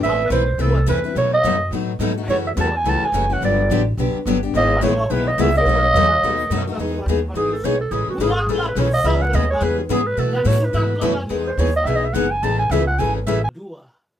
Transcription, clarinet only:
X:1
M:4/4
L:1/8
Q:"Swing" 1/4=213
K:E
V:1 name="Clarinet"
e2 =c2 A2 B2 | c d3 z4 | c e a g a g2 f | =d3 z4 z |
d2 c2 B d e d- | d6- d z | z4 G A c A | G F (3G A G A B c d |
e f d c B D G B | A B c B3 z2 | z =c ^c d (3e d e f g | a g e f g B e g |]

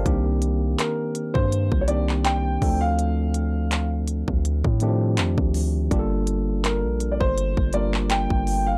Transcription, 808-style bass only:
X:1
M:4/4
L:1/16
Q:"Swing 16ths" 1/4=82
K:Gm
V:1 name="808-style bass" clef=bass
C,,4 z3 G,,2 C,,4- C,, D,,2- | D,,6- D,, D,,2 A,,3 F,, D,,3 | G,,,4- G,,, B,,,2 G,,,2 G,,,4 G,,,3 |]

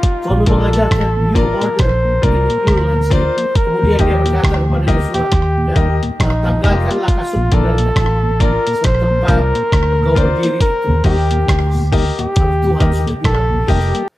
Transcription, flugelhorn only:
X:1
M:4/4
L:1/16
Q:"Swing 16ths" 1/4=68
K:Bb
V:1 name="Flugelhorn"
F2 A4 B2 c2 B4 c2 | B2 G4 z G4 z E2 F2- | F2 A4 B2 c2 B4 c2 | B2 G4 z G4 z A2 G2 |]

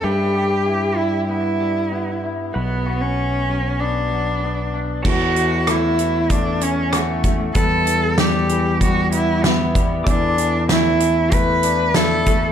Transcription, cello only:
X:1
M:4/4
L:1/16
Q:1/4=96
K:Edor
V:1 name="Cello"
G6 E2 E6 z2 | B,3 C4- C D6 z2 | F4 E4 D2 C2 A,3 z | A4 G4 F2 E2 B,3 z |
D4 E4 B4 A3 z |]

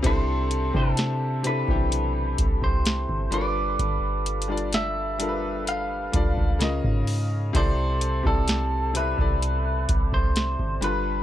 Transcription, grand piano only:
X:1
M:4/4
L:1/16
Q:1/4=64
K:C
V:1 name="Grand piano"
[C,CDEA]3 [C,CDEG]3 [C,CDEA] [E,CDEG]6- [E,CDEG] [G,DFA_B=B]2- | [G,DFA_B=B]2 z [G,DFAd]3 [G,DFA_B=B]4 [G,DFAd]2 [_D,_DF_B_e]4 | [C,CEAd]3 [C,CEAd]3 [C,CEAe] [C,CEAd]6- [C,CEAd] [G,DFAB]2 |]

